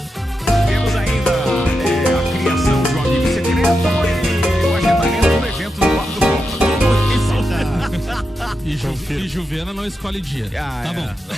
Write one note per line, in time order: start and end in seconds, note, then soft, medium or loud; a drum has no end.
0.47 1.03 G#1 medium
0.47 1.26 G#3 medium
0.47 1.27 C4 medium
0.47 1.27 F4 medium
0.47 0.66 F5 medium
0.47 high bongo medium
0.47 long guiro medium
0.47 claves medium
0.47 maracas medium
0.66 1.06 D#4 medium
0.66 1.26 D#5 loud
0.66 high bongo soft
0.66 maracas soft
0.86 high bongo medium
0.86 short guiro medium
0.86 maracas soft
1.06 1.62 C2 medium
1.06 1.26 C4 medium
1.06 high bongo soft
1.06 short guiro medium
1.06 maracas medium
1.26 1.46 D#4 medium
1.26 1.45 C5 medium
1.26 muted steel-string acoustic guitar stroke medium
1.26 high bongo medium
1.26 long guiro medium
1.26 claves medium
1.26 maracas medium
1.46 1.67 C4 medium
1.46 1.66 F4 medium
1.46 1.83 A#4 medium
1.46 1.85 C5 medium
1.46 high bongo soft
1.46 maracas soft
1.65 2.59 F2 medium
1.65 1.85 G#3 soft
1.65 1.86 C4 medium
1.65 1.85 F4 medium
1.65 high bongo soft
1.65 low bongo medium
1.65 short guiro medium
1.65 claves medium
1.65 maracas soft
1.85 2.06 C4 medium
1.85 2.05 F4 medium
1.85 2.04 G#4 medium
1.85 short guiro medium
1.85 maracas medium
2.04 2.84 C3 medium
2.04 2.84 D#3 medium
2.04 2.84 G#3 medium
2.04 2.44 C4 medium
2.04 2.85 C4 medium
2.04 2.86 F4 medium
2.04 2.25 C5 medium
2.04 high bongo medium
2.04 long guiro medium
2.04 maracas medium
2.25 2.66 A#4 medium
2.25 high bongo soft
2.25 claves medium
2.25 maracas soft
2.45 2.84 D#4 medium
2.45 high bongo medium
2.45 short guiro medium
2.45 maracas soft
2.64 3.20 C2 medium
2.64 3.03 G#4 medium
2.64 high bongo soft
2.64 short guiro medium
2.64 maracas medium
2.85 3.04 F4 medium
2.85 muted steel-string acoustic guitar stroke medium
2.85 high bongo medium
2.85 long guiro medium
2.85 claves medium
2.85 maracas medium
3.04 3.23 D#3 medium
3.04 3.24 G#3 medium
3.04 3.24 C4 medium
3.04 3.24 F4 medium
3.04 3.43 C5 medium
3.04 high bongo soft
3.04 maracas soft
3.24 4.17 F2 medium
3.24 3.43 D#3 medium
3.24 3.44 G#3 medium
3.24 3.44 C4 medium
3.24 3.43 F4 medium
3.24 high bongo soft
3.24 low bongo medium
3.24 short guiro medium
3.24 maracas soft
3.44 3.63 D#3 medium
3.44 3.64 G#3 medium
3.44 3.64 C4 medium
3.44 3.63 F4 medium
3.44 3.83 A#4 medium
3.44 short guiro medium
3.44 maracas medium
3.64 4.42 F3 medium
3.64 4.44 A#3 medium
3.64 4.44 C#4 medium
3.64 4.43 F4 medium
3.64 3.70 F5 medium
3.64 high bongo medium
3.64 long guiro medium
3.64 claves medium
3.64 maracas medium
3.84 4.22 F4 medium
3.84 4.21 D#5 medium
3.84 high bongo soft
3.84 maracas soft
4.04 high bongo medium
4.04 short guiro medium
4.04 maracas soft
4.23 4.79 F2 medium
4.23 4.43 C#4 medium
4.23 high bongo soft
4.23 short guiro medium
4.23 maracas medium
4.43 4.63 F4 medium
4.43 4.85 C#5 medium
4.43 muted steel-string acoustic guitar stroke medium
4.43 high bongo medium
4.43 long guiro medium
4.43 claves medium
4.43 maracas medium
4.63 4.82 A#3 medium
4.63 4.83 C#4 medium
4.63 4.82 F4 medium
4.63 5.02 C#5 medium
4.63 high bongo soft
4.63 maracas soft
4.82 5.19 D#2 medium
4.82 5.02 F3 soft
4.82 5.02 A#3 soft
4.82 5.02 C#4 medium
4.82 5.01 F4 soft
4.82 5.04 F5 medium
4.82 high bongo soft
4.82 low bongo medium
4.82 short guiro medium
4.82 claves medium
4.82 maracas soft
5.02 5.21 A#3 medium
5.02 5.21 C#4 medium
5.02 5.21 F4 medium
5.02 5.22 A#4 medium
5.02 5.22 G5 medium
5.02 short guiro medium
5.02 maracas medium
5.22 5.37 D#2 medium
5.22 5.35 A#3 medium
5.22 5.35 C#4 medium
5.22 5.35 D#4 medium
5.22 5.35 G4 medium
5.22 5.36 A#4 medium
5.22 5.36 C#5 medium
5.22 5.36 D#5 medium
5.22 high bongo medium
5.22 long guiro medium
5.22 claves medium
5.22 maracas loud
5.81 5.96 D#2 medium
5.81 5.94 A#3 medium
5.81 5.94 C#4 medium
5.81 5.94 D#4 medium
5.81 5.94 G4 medium
5.81 5.96 A#4 medium
5.81 5.96 C#5 medium
5.81 5.96 D#5 medium
5.81 high bongo medium
5.81 long guiro medium
5.81 claves loud
5.81 maracas loud
6.21 6.36 D#2 medium
6.21 6.34 A#3 medium
6.21 6.34 C#4 medium
6.21 6.34 D#4 medium
6.21 6.34 G4 medium
6.21 6.35 A#4 medium
6.21 6.35 C#5 medium
6.21 6.35 D#5 medium
6.21 high bongo medium
6.21 long guiro medium
6.21 claves medium
6.21 maracas medium
6.60 6.75 D#2 medium
6.60 6.73 A#3 medium
6.60 6.73 C#4 loud
6.60 6.74 C#4 medium
6.60 6.73 D#4 medium
6.60 6.74 D#4 medium
6.60 6.73 G4 medium
6.60 6.74 A#4 medium
6.60 6.74 C#5 medium
6.60 6.74 D#5 medium
6.60 high bongo medium
6.60 long guiro medium
6.60 claves medium
6.60 maracas medium
6.79 10.71 G#1 medium
6.79 10.76 G#3 medium
6.79 10.73 G#3 medium
6.79 10.78 C4 medium
6.79 10.73 D#4 medium
6.79 10.74 F4 medium
6.79 10.79 F4 medium
6.79 10.73 C5 medium
6.79 low bongo medium
6.79 long guiro loud
6.79 claves medium
6.79 maracas medium